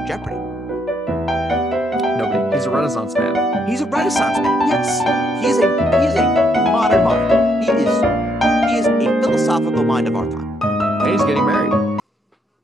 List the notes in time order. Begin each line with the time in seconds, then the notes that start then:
Already playing: B1 G5
0.22 G5
0.29 F#3 D#4 B4 F#5
0.69 F#4 B4
0.87 B4 D5
1.07 E2 B4 E5
1.28 E5 G5
1.50 B3 G4 D5 F#5
1.71 C5 E5
1.92 G3 B3 G4 F#5
2.03 E5 G5
2.23 F#5
2.32 G2 B4 E5
2.52 B4 D5
2.72 B3 E4 B4 E5
3.15 G3 B3 E4 B4 D5
3.35 D5 F#5
3.53 G2 D5 G5
3.95 B3 D4 F#5 A5
4.16 E5 G5
4.35 G3 B3 D4 A5
4.45 G5 B5
4.60 A5
4.71 B2 D5 G5
4.88 F#5
5.00 A5
5.06 B3 D4 D5 G5
5.44 G3 B3 D4 G4 B4
5.62 B4 D5
5.78 E2 E5
5.86 D#5
5.92 C#5 E5
6.16 B3 E4 D#5 F#5
6.36 C#5 E5
6.54 G#3 B3 E4 F#5
6.66 E5 G#5
6.83 F#5
6.91 A#1 C#5 E5
7.10 B4 D#5
7.29 A#3 C#4 C#5 E5
7.68 G#3 A#3 C#4 A#4 C#5
7.86 B4 D#5
8.03 A#1 D5 F5
8.41 A#3 D4 D#5 G5
8.63 F5
8.73 D#5
8.84 G#3 A#3 D4 A#4 D5
9.06 G#4 C5
9.27 D#3 A#3 D#4 G4 C5
9.73 A#2 G4 A#4
10.20 D#2
10.61 G#2 D#5 D#6
10.80 E5 E6
11.00 G#3 B3 D#4 D#5 D#6
11.19 C#5 C#6
11.36 G#3 B3 D#4 B4 B5
11.54 D#5 D#6
11.71 G#2 C#5 C#6